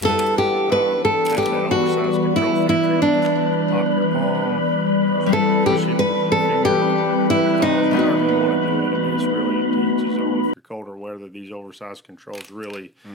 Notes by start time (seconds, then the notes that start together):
0.01 E3 G3 B3 D4 B4 D5 B5
0.05 E4 A4 B4
0.38 G4
0.72 B4
1.05 A4
1.38 G4
1.71 F#4
2.36 E4
2.69 E4
3.02 D4
5.26 G3 C4 D4
5.31 C4 E4 A4 B4
5.66 G4
5.99 B4
6.32 A4
6.65 G4
7.30 E4
7.62 D#4
7.91 A3 B3 D#4 F#4
7.97 F#4 B4